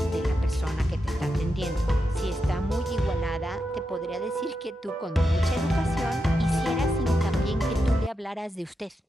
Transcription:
Already playing: analog synth bass E2
0.11 nylon-string guitar C4 E4 A4, closed hi-hat
0.25 analog synth bass C2, kick, cross-stick, closed hi-hat
0.52 closed hi-hat
0.67 cross-stick, closed hi-hat
0.80 analog synth bass D2, kick, closed hi-hat
1.06 nylon-string guitar D4 F4 A4, cross-stick, closed hi-hat
1.20 analog synth bass D2, nylon-string guitar D4 F4 A4, closed hi-hat
1.35 kick, closed hi-hat
1.60 nylon-string guitar D4 F4 B4, steel pan C5, closed hi-hat
1.75 analog synth bass A1, closed hi-hat
1.87 nylon-string guitar D4 F4 A4, steel pan B4, kick, cross-stick, closed hi-hat
2.15 nylon-string guitar D4 F4 A4, steel pan A4, closed hi-hat
2.24 steel pan A4
2.31 nylon-string guitar D4 F4 A4, steel pan A4, closed hi-hat
2.39 steel pan A4
2.43 analog synth bass D2, steel pan A4, kick, closed hi-hat
2.54 steel pan A4
2.71 steel pan B4, closed hi-hat
2.77 steel pan B4
2.85 steel pan B4, closed hi-hat
2.92 steel pan B4
2.98 steel pan B4, kick, crash
3.07 steel pan B4
3.15 steel pan B4
3.21 steel pan B4
3.31 steel pan B4
3.40 steel pan B4
3.46 steel pan B4
3.54 steel pan B4
3.61 steel pan B4
3.69 steel pan B4
3.74 steel pan B4
3.81 steel pan B4
3.90 steel pan B4
3.96 steel pan B4
4.05 steel pan B4
4.13 steel pan B4
4.19 steel pan B4
4.29 steel pan B4
4.35 steel pan B4
4.88 steel pan B4 D5
5.16 analog synth bass E2, steel pan B4 E5, kick, crash
5.24 steel pan E5
5.32 steel pan E5
5.38 steel pan E5
5.42 nylon-string guitar B3 E4 G4, cross-stick, closed hi-hat
5.46 steel pan E5
5.55 analog synth bass E2, nylon-string guitar B3 E4 G4, steel pan E5, closed hi-hat
5.70 steel pan E5 G5, kick, closed hi-hat
5.79 steel pan G5
5.84 nylon-string guitar B3 E4 G4, steel pan G5
5.96 analog synth bass B1, steel pan G5, cross-stick, closed hi-hat
6.02 steel pan G5
6.10 steel pan G5, closed hi-hat
6.24 analog synth bass E3, steel pan E5 G5, kick, cross-stick, closed hi-hat
6.34 steel pan G5
6.42 steel pan G5
6.50 nylon-string guitar B3 E4 A4, steel pan G5, closed hi-hat
6.57 steel pan G5
6.64 analog synth bass E3, nylon-string guitar B3 E4 G4, steel pan G5, cross-stick, closed hi-hat
6.79 steel pan C5, kick, closed hi-hat
6.84 steel pan G4
7.04 analog synth bass E2, nylon-string guitar B3 E4 A4, closed hi-hat
7.08 steel pan G4 B4
7.21 cross-stick, closed hi-hat
7.33 analog synth bass C2, steel pan C5, kick, closed hi-hat
7.38 steel pan G4
7.59 nylon-string guitar C4 E4 G4, steel pan D5, cross-stick, closed hi-hat
7.64 steel pan B4
7.73 analog synth bass C2, nylon-string guitar C4 E4 A4, closed hi-hat
7.87 steel pan C5 E5, kick, closed hi-hat
8.01 nylon-string guitar C4 E4 G4

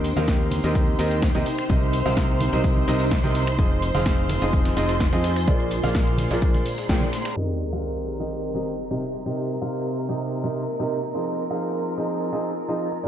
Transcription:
Already playing: fingered electric bass D#2, ambient pad D#4 A#4, violin section C5 C6
0.04 ambient pad C5, closed hi-hat, open hi-hat, tambourine
0.16 fingered electric bass D#2, upright piano D#3 C4 D#4 G4 A#4 F5, ambient pad G5, closed hi-hat, tambourine, high conga
0.27 kick, snare, closed hi-hat, tambourine
0.51 snare, closed hi-hat, open hi-hat, tambourine, high conga
0.63 fingered electric bass D#2, upright piano D#3 C4 D#4 G4 A#4 D#5, snare, closed hi-hat, tambourine
0.75 kick, closed hi-hat, tambourine
0.88 high conga
0.99 fingered electric bass D#2, upright piano D#3 C4 D#4 G4 A#4 D#5, open hi-hat, tambourine
1.11 closed hi-hat, tambourine
1.22 kick, snare, closed hi-hat, tambourine
1.35 fingered electric bass D#2, upright piano C3 C4 D#4 G4 A#4 D#5, snare, high conga
1.46 snare, closed hi-hat, open hi-hat, tambourine
1.58 finger snap, snare, closed hi-hat, tambourine
1.69 fingered electric bass C2, upright piano C3 C4 D#4 G4 A#4 D#5, kick, closed hi-hat, tambourine, high conga
1.93 ambient pad A#5, closed hi-hat, open hi-hat, tambourine
2.06 fingered electric bass C2, upright piano C3 C4 D#4 G4 A#4 F5, closed hi-hat, tambourine, high conga
2.17 kick, snare, closed hi-hat, tambourine
2.40 closed hi-hat, open hi-hat, tambourine, high conga
2.53 fingered electric bass C2, upright piano C3 C4 D#4 G4 A#4 D#5, snare, closed hi-hat, tambourine
2.64 kick, closed hi-hat, tambourine
2.76 high conga
2.88 fingered electric bass C2, upright piano C3 C4 D#4 G4 A#4 D#5, closed hi-hat, open hi-hat, tambourine
3.00 snare, closed hi-hat, tambourine
3.11 kick, snare, closed hi-hat
3.23 fingered electric bass C2, upright piano C3 C4 D#4 G4 A#4 D#5, high conga
3.35 closed hi-hat, open hi-hat, tambourine
3.47 finger snap, closed hi-hat, tambourine
3.59 fingered electric bass F1, upright piano F3 C4 D#4 F4 G#4 D#5, ambient pad F4, kick, closed hi-hat, tambourine, high conga
3.78 ambient pad G#5
3.82 closed hi-hat, open hi-hat, tambourine
3.95 fingered electric bass F1, upright piano F3 C4 D#4 F4 G#4 F5, ambient pad D#5, closed hi-hat, tambourine, high conga
4.06 kick, snare, closed hi-hat
4.29 snare, closed hi-hat, open hi-hat, tambourine, high conga
4.42 fingered electric bass F1, upright piano F3 C4 D#4 F4 G#4 D#5, snare, closed hi-hat, tambourine
4.53 kick, snare, closed hi-hat, tambourine
4.65 snare, closed hi-hat, high conga
4.77 fingered electric bass F1, upright piano F3 C4 D#4 F4 G#4 D#5, snare, open hi-hat, tambourine
4.89 snare, closed hi-hat, tambourine
5.00 kick, snare, closed hi-hat, tambourine
5.13 fingered electric bass F2, upright piano F3 C4 D#4 F4 G#4 D#5, snare, high conga
5.24 snare, closed hi-hat, open hi-hat, tambourine
5.36 finger snap, snare, closed hi-hat, tambourine
5.47 fingered electric bass A#1, upright piano A#2 A#3 D4 F4 G#4 D5, ambient pad G#4, kick, closed hi-hat, tambourine, high conga
5.60 ambient pad A#5, closed hi-hat
5.71 closed hi-hat, open hi-hat, tambourine
5.83 fingered electric bass A#1, upright piano A#2 A#3 D4 F4 G#4 F5, ambient pad D5, closed hi-hat, tambourine, high conga
5.95 kick, snare, closed hi-hat, tambourine
6.07 closed hi-hat
6.17 snare, closed hi-hat, open hi-hat, tambourine, high conga
6.30 fingered electric bass A#1, upright piano A#2 A#3 D4 F4 G#4 D5, snare, closed hi-hat, tambourine
6.42 kick, closed hi-hat, tambourine
6.54 open hi-hat, high conga
6.65 closed hi-hat, open hi-hat, tambourine
6.77 snare, closed hi-hat, tambourine
6.89 fingered electric bass A#1, upright piano A#2 A#3 D4 F4 G#4 G5, kick, snare, closed hi-hat
7.01 closed hi-hat, high conga
7.13 snare, closed hi-hat, open hi-hat, tambourine
7.25 finger snap, snare, closed hi-hat, tambourine
7.37 upright piano D#3 C4 D#4 G4 A#4 D#5, ambient pad G4, violin section A#4 A#5, sub drop
7.62 ambient pad D#5
7.73 upright piano D#3 C4 D#4 G4 A#4 F5
7.98 ambient pad C6
8.20 upright piano D#3 C4 D#4 G4 A#4 D#5
8.55 upright piano D#3 C4 D#4 G4 A#4 D#5
8.91 upright piano C3 C4 D#4 G4 A#4 D#5
9.02 ambient pad A#4
9.14 finger snap
9.26 upright piano C3 C4 D#4 G4 A#4 D#5
9.62 upright piano C3 C4 D#4 G4 A#4 F5
10.09 upright piano C3 C4 D#4 G4 A#4 D#5
10.44 upright piano C3 C4 D#4 G4 A#4 D#5
10.80 upright piano C3 C4 D#4 G4 A#4 D#5
11.03 finger snap
11.15 upright piano F3 C4 D#4 F4 G#4 D#5, ambient pad F4
11.50 upright piano F3 C4 D#4 F4 G#4 F5
11.92 ambient pad G#5
11.98 upright piano F3 C4 D#4 F4 G#4 D#5
12.33 upright piano F3 C4 D#4 F4 G#4 D#5
12.56 closed hi-hat
12.69 upright piano F3 C4 D#4 F4 G#4 D#5
12.92 finger snap
13.03 upright piano A#2 A#3 D4 F4 G#4 D5, ambient pad D4

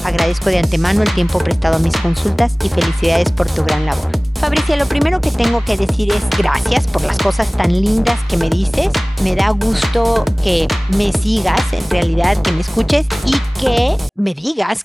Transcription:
0.09 analog synth bass G#1, closed hi-hat
0.20 kick, clap, closed hi-hat
0.31 closed hi-hat
0.41 analog synth bass G#1, open hi-hat
0.52 analog synth bass G#1, closed hi-hat
0.63 kick, closed hi-hat, crash
0.74 closed hi-hat
0.85 analog synth bass D#2, open hi-hat
0.96 analog synth bass D#2, closed hi-hat
1.07 kick, clap, closed hi-hat
1.18 closed hi-hat
1.29 analog synth bass D#2, open hi-hat
1.40 analog synth bass D#2, cross-stick, closed hi-hat
1.51 kick, closed hi-hat
1.62 analog synth bass D#2
1.73 analog synth bass D#2, kick, open hi-hat
1.84 analog synth bass D#2, closed hi-hat
1.95 kick, clap, closed hi-hat
2.17 analog synth bass D#2, open hi-hat
2.28 analog synth bass D#2, closed hi-hat
2.39 kick, closed hi-hat
2.49 closed hi-hat
2.60 analog synth bass D#2, cross-stick, open hi-hat
2.71 analog synth bass D#2, closed hi-hat
2.82 kick, clap, closed hi-hat
2.93 closed hi-hat
3.04 analog synth bass D#2, open hi-hat
3.15 analog synth bass D#2, cross-stick, closed hi-hat
3.26 kick, closed hi-hat
3.37 analog synth bass D#2, open hi-hat
3.48 analog synth bass D#2, open hi-hat
3.59 analog synth bass D#2, closed hi-hat
3.70 kick, clap, closed hi-hat
3.92 analog synth bass D#2, open hi-hat
4.03 analog synth bass D#2, closed hi-hat
4.14 kick, closed hi-hat
4.25 closed hi-hat
4.36 analog synth bass B1, open hi-hat
4.47 analog synth bass B1, closed hi-hat
4.58 kick, clap, closed hi-hat
4.69 closed hi-hat
4.79 analog synth bass B1, open hi-hat
4.90 analog synth bass B1, cross-stick, closed hi-hat
5.01 kick, closed hi-hat
5.12 analog synth bass B1
5.23 analog synth bass B1, kick, open hi-hat
5.34 analog synth bass B1, closed hi-hat
5.45 kick, clap, closed hi-hat
5.67 analog synth bass B1, open hi-hat
5.78 analog synth bass B1, closed hi-hat
5.89 kick, closed hi-hat
6.00 closed hi-hat
6.11 analog synth bass B1, cross-stick, clap, open hi-hat
6.22 analog synth bass B1, closed hi-hat
6.33 kick, clap, closed hi-hat
6.44 cross-stick, closed hi-hat
6.55 analog synth bass B1, open hi-hat
6.66 analog synth bass B1, cross-stick, closed hi-hat
6.76 kick, closed hi-hat
6.87 analog synth bass B1, open hi-hat
6.98 analog synth bass F#1, open hi-hat
7.09 analog synth bass B1, closed hi-hat
7.20 kick, clap, closed hi-hat
7.42 analog synth bass B1, open hi-hat
7.53 analog synth bass B1, closed hi-hat
7.64 kick, closed hi-hat
7.75 closed hi-hat
7.86 analog synth bass F#1, open hi-hat
7.97 analog synth bass F#1, closed hi-hat
8.08 kick, clap, closed hi-hat
8.19 closed hi-hat
8.30 analog synth bass F#1, open hi-hat
8.41 analog synth bass F#1, cross-stick, closed hi-hat
8.52 kick, closed hi-hat
8.63 analog synth bass F#1
8.74 analog synth bass F#1, kick, open hi-hat
8.85 analog synth bass F#1, closed hi-hat
8.96 kick, clap, closed hi-hat
9.17 analog synth bass F#1, open hi-hat
9.28 analog synth bass F#1, closed hi-hat
9.39 kick, closed hi-hat
9.50 closed hi-hat
9.61 analog synth bass F#1, cross-stick, open hi-hat
9.72 analog synth bass F#1, closed hi-hat
9.83 kick, clap, closed hi-hat
9.94 closed hi-hat
10.05 analog synth bass F#1, open hi-hat
10.16 analog synth bass F#1, cross-stick, closed hi-hat
10.27 kick, closed hi-hat
10.38 analog synth bass F#1, open hi-hat
10.49 analog synth bass F#1, open hi-hat
10.60 analog synth bass F#1, closed hi-hat
10.71 kick, clap, closed hi-hat
10.93 analog synth bass F#1, open hi-hat
11.04 analog synth bass F#1, closed hi-hat
11.15 kick, closed hi-hat
11.26 closed hi-hat
11.36 analog synth bass G#1, open hi-hat
11.47 analog synth bass G#1, closed hi-hat
11.58 kick, clap, closed hi-hat
11.69 closed hi-hat
11.80 analog synth bass G#1, open hi-hat
11.91 analog synth bass G#1, cross-stick, closed hi-hat
12.02 kick, closed hi-hat
12.13 analog synth bass G#1
12.24 analog synth bass G#1, kick, open hi-hat
12.35 analog synth bass G#1, closed hi-hat
12.46 kick, clap, closed hi-hat
12.68 analog synth bass G#1, open hi-hat
12.79 analog synth bass G#1, closed hi-hat
12.90 kick, closed hi-hat
13.01 closed hi-hat
13.11 analog synth bass G#1, cross-stick, clap, open hi-hat
13.22 analog synth bass G#1, closed hi-hat
13.33 kick, clap, closed hi-hat
13.44 closed hi-hat
13.55 analog synth bass G#1, open hi-hat
13.66 analog synth bass G#1, cross-stick, closed hi-hat
13.77 kick, closed hi-hat
13.88 analog synth bass G#1, open hi-hat
13.99 analog synth bass F#1, open hi-hat

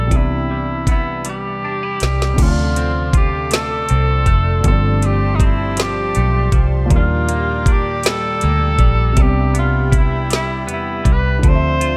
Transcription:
Already playing: fingered electric bass A#1, clean electric guitar D#3 G3 A#3 D4, tenor saxophone A4
0.07 grand piano C3 E3
0.11 fingered electric bass C2, clean electric guitar C3, grand piano G3 B3, kick, closed hi-hat
0.16 grand piano D4, tenor saxophone E4
0.51 clean electric guitar G3
0.87 clean electric guitar B3, kick, closed hi-hat
0.91 tenor saxophone E4
1.25 clean electric guitar G3, closed hi-hat
1.29 tenor saxophone G4
1.64 fingered electric bass E2, clean electric guitar D4
1.83 clean electric guitar E4
2.00 fingered electric bass C2, clean electric guitar G3, snare, closed hi-hat
2.22 snare
2.33 grand piano C3 D3
2.38 fingered electric bass D2, clean electric guitar D3, grand piano F3 A3, analog synth pad A4 D5 C6 D6, kick, closed hi-hat, crash
2.42 grand piano C#4, tenor saxophone F4
2.50 grand piano D4
2.76 clean electric guitar C4, closed hi-hat
3.13 clean electric guitar F4, tenor saxophone G4, kick, closed hi-hat
3.51 clean electric guitar A3, tenor saxophone A4, snare, closed hi-hat
3.89 fingered electric bass C2, clean electric guitar C4, closed hi-hat
4.26 fingered electric bass F1, clean electric guitar A3, kick, closed hi-hat
4.61 clean electric guitar G2, grand piano B2 F3, analog synth pad G4 A5, kick, closed hi-hat
4.65 fingered electric bass G1, grand piano G3 A3 C4, tenor saxophone A4
4.71 grand piano D4
5.02 clean electric guitar A3, tenor saxophone G4, closed hi-hat
5.35 tenor saxophone D#4
5.40 clean electric guitar C4, kick, closed hi-hat
5.45 tenor saxophone E4
5.77 clean electric guitar F3, snare, closed hi-hat
5.83 tenor saxophone G4
6.15 fingered electric bass B1, clean electric guitar A3, closed hi-hat
6.52 fingered electric bass C2, clean electric guitar F3, kick, closed hi-hat
6.86 grand piano A#2 F3
6.90 fingered electric bass D#2, clean electric guitar D#3, grand piano G3 A#3, analog synth pad D5 G5 D6, kick, closed hi-hat
6.96 grand piano D4, tenor saxophone F4
7.29 clean electric guitar A#3, closed hi-hat
7.66 clean electric guitar D4, kick, closed hi-hat
7.72 tenor saxophone G4
8.03 clean electric guitar G3, snare, closed hi-hat
8.09 tenor saxophone A4
8.41 fingered electric bass D2, clean electric guitar A#3, closed hi-hat
8.79 fingered electric bass A#1, clean electric guitar G3, kick, closed hi-hat
9.12 grand piano C3
9.17 fingered electric bass C2, clean electric guitar C3, grand piano G3 B3, analog synth pad G4 E5 G5 B5, kick, closed hi-hat
9.22 grand piano C4, tenor saxophone G4
9.29 grand piano D4
9.54 clean electric guitar B3, closed hi-hat
9.59 tenor saxophone F4
9.92 clean electric guitar E4, kick, closed hi-hat
9.98 tenor saxophone E4
10.30 clean electric guitar G3, snare, closed hi-hat
10.36 tenor saxophone E4
10.67 fingered electric bass E2, clean electric guitar B3, closed hi-hat
10.73 tenor saxophone E4
11.04 fingered electric bass C2, clean electric guitar G3, kick, closed hi-hat
11.12 tenor saxophone B4
11.39 grand piano D3 F3, tenor saxophone B4
11.43 fingered electric bass D2, clean electric guitar D3, grand piano A3 C4, analog synth pad F4 D5 A5, kick, closed hi-hat
11.49 grand piano D4, tenor saxophone C5
11.55 grand piano E5
11.81 clean electric guitar F4, closed hi-hat

